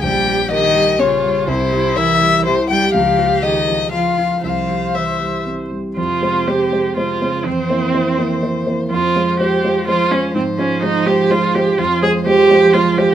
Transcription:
<<
  \new Staff \with { instrumentName = "Violin" } { \time 3/4 \key f \minor \tempo 4 = 123 g''4 ees''4 des''4 | c''4 e''4 c''8 g''8 | f''4 ees''4 f''4 | f''4 e''4 r4 |
c''2 c''4 | c''2. | c''2 c''4 | c''2. |
c''2. | }
  \new Staff \with { instrumentName = "Viola" } { \time 3/4 \key f \minor g'2 f'4 | e'2 g'4~ | g'2 f'4 | c''2~ c''8 r8 |
f'4 g'4 f'4 | c'2~ c'8 r8 | f'4 g'4 f'8 des'8 | c'8 des'8 ees'8 g'8 f'8 g'8 |
f'8 aes'8 g'4 f'8 g'8 | }
  \new Staff \with { instrumentName = "Grand piano" } { \time 3/4 \key f \minor bes,,8 g8 bes'8 g8 des'8 g8 | c,8 g8 bes'8 g8 e'8 g8 | des,8 f8 aes'8 f8 f'8 f8 | c,8 g8 c''8 g8 c'8 g8 |
f,8 <aes c' c''>8 <aes c' c''>8 <aes c' c''>8 <aes c' c''>8 <aes c' c''>8 | f,8 <bes e' c''>8 <bes e' c''>8 <bes e' c''>8 <bes e' c''>8 <bes e' c''>8 | f,8 <aes f' c''>8 <aes f' c''>8 <aes f' c''>8 <aes f' c''>8 <aes f' c''>8 | aes,8 <aes f' c''>8 <aes f' c''>8 <aes f' c''>8 <aes f' c''>8 <aes f' c''>8 |
f,8 <aes f' c''>8 <aes f' c''>8 <aes f' c''>8 <aes f' c''>8 <aes f' c''>8 | }
  \new Staff \with { instrumentName = "Cello" } { \clef bass \time 3/4 \key f \minor g4 ees4 des4 | c4 e4 c8 g8 | f4 ees4 f4 | f4 e4 r4 |
c2 c8 des8 | e2. | f2 f4 | f2. |
f2. | }
>>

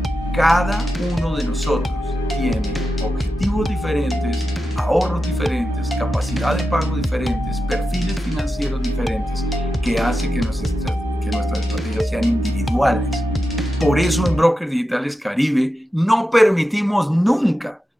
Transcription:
<<
  \new Staff \with { instrumentName = "Synth pluck" } { \time 4/4 \key c \minor \tempo 4 = 133 g''4 f''4. ees''8 r4 | g''4 f''2. | g''4 f''4. ees''8 r4 | g''4 f''4. ees''8 r4 |
g''4 f''4. ees''8 r4 | g''4 f''2. | g''4 f''4. ees''8 r4 | g''4 f''4. ees''8 r4 | }
  \new Staff \with { instrumentName = "Ambient pad" } { \time 4/4 \key c \minor <f c' ees' g' aes'>1~ | <f c' ees' g' aes'>1 | <c g bes d' ees'>1~ | <c g bes d' ees'>1 |
<f c' ees' g' aes'>1~ | <f c' ees' g' aes'>1 | <c g bes d'>1~ | <c g bes d'>1 | }
  \new Staff \with { instrumentName = "808-style bass" } { \clef bass \time 4/4 \key c \minor f,,2 aes,,16 f,,16 f,,4. | f,,4. f,,4. f,,8 f,,8 | c,2 ees,16 c,16 c,4. | c,4. c,2 c,8 |
f,,2 aes,,16 f,,16 f,,4. | f,,4. f,,4. f,,8 f,,8 | c,2 ees,16 c,16 c,4. | c,4. c,2 c,8 | }
  \new DrumStaff \with { instrumentName = "Drums" } \drummode { \time 4/4 <hh bd>4 \tuplet 3/2 { hh16 r16 r16 hh16 hh16 hh16 <hh sn>16 hh16 hh16 <hh bd>16 r16 r16 } hh8 hh8 | <hh bd>4 hh8 <hh hho bd>16 hh16 <hh sn>8 hh8 <hh bd>8 <hh bd>8 | <hh bd>4 \tuplet 3/2 { hh16 r16 r16 hh16 hh16 hh16 <hh sn>16 hh16 hh16 <hh bd>16 r16 r16 } hh8 hh8 | <hh bd>4 \tuplet 3/2 { hh16 r16 r16 <hh bd>16 hh16 hh16 <hh sn>16 hh16 hh16 hh16 r16 r16 } hh8 <hh bd>8 |
<hh bd>4 \tuplet 3/2 { hh16 r16 r16 hh16 hh16 hh16 <hh sn>16 hh16 hh16 <hh bd>16 r16 r16 } hh8 hh8 | <hh bd>4 hh8 <hh hho bd>16 hh16 <hh sn>8 hh8 <hh bd>8 <hh bd>8 | <hh bd>4 \tuplet 3/2 { hh16 r16 r16 hh16 hh16 hh16 <hh sn>16 hh16 hh16 <hh bd>16 r16 r16 } hh8 hh8 | <hh bd>4 \tuplet 3/2 { hh16 r16 r16 <hh bd>16 hh16 hh16 <hh sn>16 hh16 hh16 hh16 r16 r16 } hh8 <hh bd>8 | }
>>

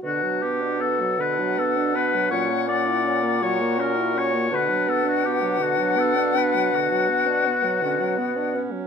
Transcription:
<<
  \new Staff \with { instrumentName = "Flute" } { \time 12/8 \key b \minor \tempo 4. = 54 fis''1. | fis''1~ fis''4. r8 | }
  \new Staff \with { instrumentName = "Oboe" } { \time 12/8 \key b \minor fis'8 g'8 a'8 b'8 a'8 b'8 cis''8 d''4 cis''8 ais'8 cis''8 | b'8 a'16 fis'16 g'8 fis'8 a'8 b'8 fis'2~ fis'8. r16 | }
  \new Staff \with { instrumentName = "Clarinet" } { \time 12/8 \key b \minor d'4. d'4. cis'4. fis'4. | d'4. d'2~ d'8 r8 cis'8 b8 cis'8 | }
  \new Staff \with { instrumentName = "French horn" } { \time 12/8 \key b \minor d16 fis16 b16 d'16 b16 fis16 d16 fis16 b16 d'16 b16 fis16 fis16 ais16 cis'16 e'16 cis'16 ais16 fis16 ais16 cis'16 e'16 cis'16 ais16 | d16 fis16 b16 d'16 b16 fis16 d16 fis16 b16 d'16 b16 fis16 d16 fis16 b16 d'16 b16 fis16 d16 fis16 b16 d'16 b16 fis16 | }
  \new Staff \with { instrumentName = "Bassoon" } { \clef bass \time 12/8 \key b \minor b,2. ais,2. | b,1~ b,4. r8 | }
>>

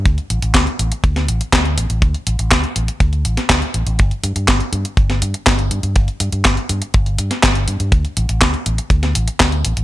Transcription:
<<
  \new Staff \with { instrumentName = "Fingered electric bass" } { \clef bass \time 4/4 \key d \phrygian \tempo 4 = 122 d,16 r16 a,,16 a,,16 d,16 r16 a,,16 r16 d,8 a,,16 r16 d,8 a,,16 a,,16 | d,16 r16 a,,16 a,,16 d,16 r16 a,,16 r16 d,8 a,,16 r16 d,16 r16 a,,16 a,,16 | g,,16 r16 g,16 g,16 g,,16 r16 g,16 r16 g,,8 g,16 r16 g,,8 g,16 g,16 | g,,16 r16 g,16 g,16 g,,16 r16 g,16 r16 g,,8 g,16 r16 g,,8 g,16 g,16 |
d,16 r16 a,,16 a,,16 d,16 r16 a,,16 r16 d,8 a,,16 r16 d,8 a,,16 a,,16 | }
  \new DrumStaff \with { instrumentName = "Drums" } \drummode { \time 4/4 <hh bd>16 hh16 hh16 hh16 <hc hh bd sn>16 hh16 hh16 hh16 <hh bd>16 <hh sn>16 hh16 hh16 <hc hh bd sn>16 hh16 hh16 hh16 | <hh bd>16 hh16 hh16 hh16 <hc hh bd sn>16 hh16 hh16 hh16 <hh bd>16 hh16 hh16 <hh sn>16 <hc hh bd sn>16 hh16 hh16 hh16 | <hh bd>16 hh16 hh16 hh16 <hc hh bd sn>16 hh16 hh16 hh16 <hh bd>16 <hh sn>16 hh16 hh16 <hc hh bd sn>16 hh16 hh16 hh16 | <hh bd>16 hh16 hh16 hh16 <hc hh bd sn>16 hh16 hh16 hh16 <hh bd>16 hh16 hh16 <hh sn>16 <hc hh bd sn>16 hh16 hh16 hh16 |
<hh bd>16 hh16 hh16 hh16 <hc hh bd sn>16 hh16 hh16 hh16 <hh bd>16 <hh sn>16 hh16 hh16 <hc hh bd sn>16 hh16 hh16 hh16 | }
>>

